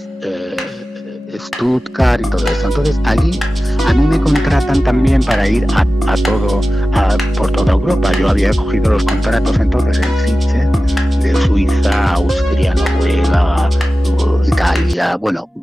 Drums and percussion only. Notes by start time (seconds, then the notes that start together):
0.58 finger snap
1.53 finger snap
2.00 kick
2.24 cross-stick, cabasa
2.38 shaker
2.47 finger snap
2.71 cabasa, shaker
2.85 shaker
3.18 kick, cross-stick, cabasa
3.32 shaker
3.41 finger snap
3.56 shaker
3.65 cabasa
3.79 cross-stick, shaker
3.89 kick
4.13 cross-stick, cabasa
4.27 shaker
4.36 finger snap
4.50 kick, shaker
4.60 cabasa, shaker
4.74 kick, shaker
5.07 kick, cabasa
5.22 shaker
5.31 finger snap
5.45 shaker
5.55 cabasa
5.69 cross-stick, shaker
5.78 kick
6.02 cross-stick, cabasa
6.16 shaker
6.25 finger snap
6.49 cabasa, shaker
6.62 shaker
6.96 kick, cross-stick, cabasa
7.10 shaker
7.20 finger snap
7.34 shaker
7.43 cabasa
7.58 cross-stick, shaker
7.67 kick
7.90 cross-stick, cabasa
8.04 shaker
8.14 finger snap
8.28 kick, shaker
8.38 cabasa, shaker
8.52 kick, shaker
8.85 kick, cabasa
8.99 shaker
9.08 finger snap
9.23 shaker
9.32 cabasa
9.46 cross-stick, shaker
9.56 kick
9.79 cross-stick, cabasa
9.94 shaker
10.03 finger snap
10.27 cabasa, shaker
10.41 shaker
10.74 kick, cross-stick, cabasa
10.88 shaker
10.97 finger snap
11.11 shaker
11.21 cabasa
11.36 cross-stick, shaker
11.45 kick
11.69 cross-stick, cabasa
11.83 shaker
11.92 finger snap
12.06 kick, shaker
12.16 cabasa, shaker
12.30 kick, shaker
12.63 kick, cabasa
12.77 shaker
12.86 finger snap
13.01 shaker
13.10 cabasa
13.24 cross-stick, shaker
13.34 kick
13.57 cross-stick, cabasa
13.71 shaker
13.81 finger snap
14.05 cabasa, shaker
14.19 shaker
14.52 kick, cross-stick, cabasa
14.66 shaker
14.76 finger snap
14.90 shaker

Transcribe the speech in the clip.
eh, Stuttgart y todo esto. Entonces allí a mí me contratan también para ir a, todo, por toda Europa. Yo había cogido los contratos entonces en Sitges de Suiza, Austria, Noruega, Italia, bueno,